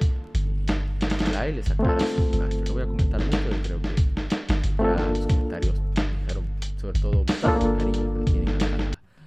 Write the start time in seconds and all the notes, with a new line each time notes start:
0.01 kick, closed hi-hat
0.34 G1, closed hi-hat
0.68 snare, closed hi-hat
1.01 snare, closed hi-hat
1.10 snare, closed hi-hat
1.19 snare, closed hi-hat
1.26 snare, closed hi-hat
1.33 closed hi-hat
1.66 G1, closed hi-hat
1.79 A3 C4
1.85 F4, kick
1.89 A4
1.99 snare, open hi-hat
2.18 kick
2.33 G1, closed hi-hat
2.51 closed hi-hat
2.66 closed hi-hat
2.99 G1, kick, closed hi-hat
3.19 snare
3.32 snare, closed hi-hat
3.51 snare
3.64 closed hi-hat
3.84 snare
3.97 kick, closed hi-hat
4.17 snare
4.30 snare, closed hi-hat
4.49 G1, snare, closed hi-hat
4.64 G1, closed hi-hat
4.79 A3 C4 F4
4.85 A4
4.96 D4 F4 A4, snare
5.15 closed hi-hat
5.30 kick, closed hi-hat
5.63 G1, closed hi-hat
5.96 snare, closed hi-hat
6.29 closed hi-hat
6.62 closed hi-hat
6.94 G1, closed hi-hat
7.13 kick
7.28 snare, open hi-hat
7.44 A#3 D4 F4, kick
7.48 A4
7.56 A#3 D4
7.61 G1 F4, closed hi-hat
7.65 A4
7.80 closed hi-hat
7.94 closed hi-hat
8.27 G1, kick, closed hi-hat
8.47 snare
8.60 snare, closed hi-hat
8.79 snare